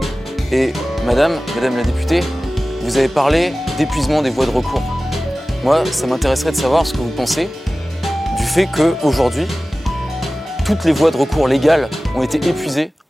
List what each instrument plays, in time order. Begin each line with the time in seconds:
Already playing: upright bass E1
0.02 steel-string acoustic guitar A2 E3 A3 C#4 E4, clean electric guitar A4, snare, closed hi-hat
0.25 steel-string acoustic guitar A3 C#4 E4, clean electric guitar A4, snare
0.38 upright bass D2, steel-string acoustic guitar D3 A3 D4 F#4, kick, crash
0.61 steel-string acoustic guitar A3 D4 F#4, ride
0.75 steel-string acoustic guitar D3 A3 D4 F#4, clean electric guitar E4 C#5, snare, ride
0.97 steel-string acoustic guitar A3 D4 F#4, clean electric guitar E4 C#5, kick, ride
1.11 upright bass A1, steel-string acoustic guitar D3 A3 D4 F#4, clean electric guitar E4 C#5, kick, ride
1.34 steel-string acoustic guitar A3 D4 F#4, clean electric guitar D4 B4, ride
1.47 steel-string acoustic guitar D3 A3 D4 F#4, clean electric guitar D4 B4, snare, ride
1.70 steel-string acoustic guitar A3 D4 F#4, clean electric guitar D4 B4, ride
1.84 upright bass D2, steel-string acoustic guitar D3 A3 D4 F#4, clean electric guitar C4 A4, kick, ride
2.07 steel-string acoustic guitar A3 D4 F#4, clean electric guitar C4 A4, ride
2.21 steel-string acoustic guitar D3 D4 F#4, clean electric guitar C4 A4, snare, ride
2.42 steel-string acoustic guitar A3 D4 F#4, clean electric guitar F#4, kick, ride
2.57 upright bass A1, steel-string acoustic guitar D3 A3 D4 F#4, kick, ride
2.80 steel-string acoustic guitar A3 D4 F#4, ride
2.93 steel-string acoustic guitar D3 A3 D4 F#4, snare, ride
3.16 steel-string acoustic guitar A3 D4 F#4, ride
3.29 upright bass A1, steel-string acoustic guitar A2 E3 A3 C#4 E4, kick, ride
3.53 steel-string acoustic guitar A3 C#4 E4, clean electric guitar F#5, ride
3.66 upright bass A1, steel-string acoustic guitar E3 A3 C#4 E4, snare, ride
3.89 steel-string acoustic guitar A3 C#4 E4, clean electric guitar B5, kick, ride
4.02 upright bass G#1, steel-string acoustic guitar A2 E3 A3 C#4 E4, clean electric guitar A5, kick, ride
4.25 steel-string acoustic guitar A3 C#4 E4, ride
4.40 upright bass F#1, steel-string acoustic guitar E3 A3 C#4 E4, snare, ride
4.62 steel-string acoustic guitar A3 C#4 E4, clean electric guitar B5, ride
4.76 upright bass E1, steel-string acoustic guitar E2 B2 E3 G#3 D4 E4, clean electric guitar F#5, kick, ride
4.88 clean electric guitar B5
4.99 steel-string acoustic guitar G#3 D4 E4, clean electric guitar F#5, ride
5.03 steel-string acoustic guitar E3
5.12 steel-string acoustic guitar E3 G#3 D4, clean electric guitar E5, snare, ride
5.16 steel-string acoustic guitar E4
5.24 clean electric guitar C#5
5.35 steel-string acoustic guitar E3 G#3 D4 E4, clean electric guitar E5, ride
5.48 upright bass B1, steel-string acoustic guitar E2 B2 E3 G#3 D4 E4, clean electric guitar C#5, kick, ride
5.63 clean electric guitar B4
5.71 steel-string acoustic guitar E3 G#3 D4 E4, clean electric guitar F#4, ride
5.85 steel-string acoustic guitar E3 G#3 D4 E4, clean electric guitar B4, snare, ride
5.98 clean electric guitar F#4
6.08 steel-string acoustic guitar E3 G#3 D4 E4, clean electric guitar E4, ride
6.22 upright bass D2, steel-string acoustic guitar D3 A3 D4 F#4, clean electric guitar D4, kick, ride
6.44 steel-string acoustic guitar A3 D4 F#4, ride
6.58 steel-string acoustic guitar D3 A3 D4, snare, ride
6.81 steel-string acoustic guitar A3 D4 F#4, kick, ride
6.94 upright bass A1, steel-string acoustic guitar D3 A3 D4 F#4, kick, ride
7.17 steel-string acoustic guitar A3 D4 F#4, ride
7.30 steel-string acoustic guitar D3 A3 D4 F#4, snare, ride
7.53 steel-string acoustic guitar A3 D4 F#4, ride
7.66 upright bass E2, steel-string acoustic guitar E2 B2 E3 G#3 D4 E4, kick, ride
7.90 steel-string acoustic guitar G#3 D4 E4, ride
7.94 steel-string acoustic guitar E3
8.03 steel-string acoustic guitar E3 G#3 D4 E4, clean electric guitar G5, snare, ride
8.26 steel-string acoustic guitar E3 G#3 D4 E4, kick, ride
8.39 upright bass B1, steel-string acoustic guitar E2 B2 E3 G#3 D4 E4, kick, ride
8.63 steel-string acoustic guitar E3 G#3 D4 E4, ride
8.76 steel-string acoustic guitar E3 G#3 D4 E4, clean electric guitar E5, snare, ride
8.98 steel-string acoustic guitar D4 E4, clean electric guitar D5, ride
9.02 steel-string acoustic guitar E3 G#3
9.12 upright bass E2, steel-string acoustic guitar E2 B2 E3 G#3 D4 E4, clean electric guitar E5, kick, ride
9.36 steel-string acoustic guitar E3 G#3 D4 E4, ride
9.49 steel-string acoustic guitar E3 G#3 D4 E4, snare, ride
9.72 steel-string acoustic guitar E3 G#3 D4 E4, kick, ride
9.86 upright bass B1, steel-string acoustic guitar E2 B2 E3 G#3 D4 E4, clean electric guitar B5, kick, ride
10.08 steel-string acoustic guitar E3 G#3 D4 E4, clean electric guitar F#5, ride
10.22 steel-string acoustic guitar E3 G#3 D4 E4, clean electric guitar E5, snare, ride
10.45 steel-string acoustic guitar E3 G#3 D4 E4, clean electric guitar F#5, ride
10.59 upright bass E2, steel-string acoustic guitar E2 B2 E3 G#3 D4 E4, clean electric guitar E5, kick, ride
10.82 steel-string acoustic guitar E3 G#3 D4 E4, clean electric guitar C#5, ride
10.96 steel-string acoustic guitar E3 G#3 D4 E4, clean electric guitar G#4, snare, ride
11.18 steel-string acoustic guitar G#3 D4 E4, ride
11.22 steel-string acoustic guitar E3
11.32 upright bass B1, steel-string acoustic guitar E2 B2 E3 G#3 D4, kick, ride
11.36 steel-string acoustic guitar E4
11.55 steel-string acoustic guitar E3 G#3 D4 E4, ride
11.69 steel-string acoustic guitar E3 G#3 D4 E4, snare
11.92 steel-string acoustic guitar E3 G#3 D4 E4, snare
12.05 upright bass A1, steel-string acoustic guitar A2 E3 A3 C#4 E4, clean electric guitar B4, kick, closed hi-hat
12.28 steel-string acoustic guitar A3 C#4 E4, clean electric guitar A4, closed hi-hat
12.42 steel-string acoustic guitar A2 E3 A3 C#4 E4, clean electric guitar F#4, snare, closed hi-hat
12.66 steel-string acoustic guitar A3 C#4 E4, clean electric guitar A4